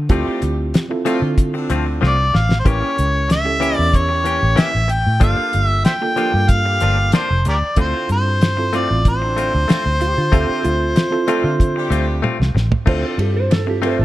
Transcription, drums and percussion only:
0.09 kick, closed hi-hat
0.42 closed hi-hat
0.74 snare, closed hi-hat
1.06 closed hi-hat
1.38 kick, closed hi-hat
1.70 closed hi-hat
2.03 snare
2.35 snare
2.51 snare
2.66 kick, closed hi-hat
2.98 closed hi-hat
3.30 snare, closed hi-hat
3.62 closed hi-hat
3.94 kick, closed hi-hat
4.25 closed hi-hat
4.57 snare, closed hi-hat
4.89 closed hi-hat
5.21 kick, closed hi-hat
5.53 closed hi-hat
5.85 snare, closed hi-hat
6.17 closed hi-hat
6.49 kick, closed hi-hat
6.80 closed hi-hat
7.12 snare, closed hi-hat
7.45 closed hi-hat
7.76 kick, closed hi-hat
8.09 closed hi-hat
8.41 snare, closed hi-hat
8.73 closed hi-hat
9.05 kick, closed hi-hat
9.38 closed hi-hat
9.69 snare, closed hi-hat
10.01 closed hi-hat
10.33 kick, closed hi-hat
10.64 closed hi-hat
10.96 snare, closed hi-hat
11.28 closed hi-hat
11.60 kick, closed hi-hat
11.92 closed hi-hat
12.24 high tom
12.42 snare
12.57 snare
12.72 floor tom
12.87 kick, crash
13.19 ride
13.51 snare, ride
13.83 ride

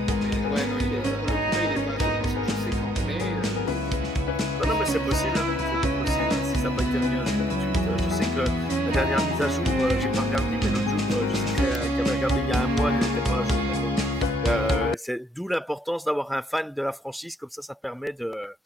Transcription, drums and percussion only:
0.08 kick, closed hi-hat
0.20 snare
0.32 kick, closed hi-hat
0.56 snare, closed hi-hat
0.80 kick, closed hi-hat
1.04 closed hi-hat
1.28 kick, closed hi-hat
1.52 snare, closed hi-hat
1.76 closed hi-hat
2.00 kick, closed hi-hat
2.24 kick, closed hi-hat
2.48 snare, closed hi-hat
2.72 kick, closed hi-hat
2.96 kick, closed hi-hat
3.20 closed hi-hat
3.44 snare, closed hi-hat
3.67 open hi-hat
3.92 kick, closed hi-hat
4.04 snare
4.15 kick, closed hi-hat
4.39 snare, closed hi-hat
4.63 kick, closed hi-hat
4.87 closed hi-hat
5.11 kick, closed hi-hat
5.35 snare, closed hi-hat
5.59 closed hi-hat
5.83 kick, closed hi-hat
6.07 kick, closed hi-hat
6.30 snare, closed hi-hat
6.55 kick, closed hi-hat
6.79 kick, closed hi-hat
7.02 closed hi-hat
7.26 snare, closed hi-hat
7.50 closed hi-hat
7.75 kick, closed hi-hat
7.98 kick, closed hi-hat
8.22 snare, closed hi-hat
8.46 kick, closed hi-hat
8.70 closed hi-hat
8.93 kick, closed hi-hat
9.18 snare, closed hi-hat
9.42 closed hi-hat
9.66 kick, closed hi-hat
9.78 snare
9.90 kick, closed hi-hat
10.14 snare, closed hi-hat
10.38 kick, closed hi-hat
10.62 kick, snare
10.74 snare
10.98 snare
11.10 snare
11.34 snare
11.46 snare
11.58 kick, crash
11.70 snare
11.82 hi-hat pedal, open hi-hat
12.05 snare, hi-hat pedal, open hi-hat
12.29 kick, hi-hat pedal, open hi-hat
12.54 kick, hi-hat pedal, open hi-hat
12.77 kick, hi-hat pedal, open hi-hat
13.01 snare, hi-hat pedal, open hi-hat
13.25 kick, hi-hat pedal, open hi-hat
13.50 kick, hi-hat pedal, open hi-hat
13.73 hi-hat pedal, open hi-hat
13.97 snare, hi-hat pedal, open hi-hat
14.21 kick, hi-hat pedal, open hi-hat
14.46 kick, hi-hat pedal, open hi-hat
14.69 kick, hi-hat pedal, open hi-hat

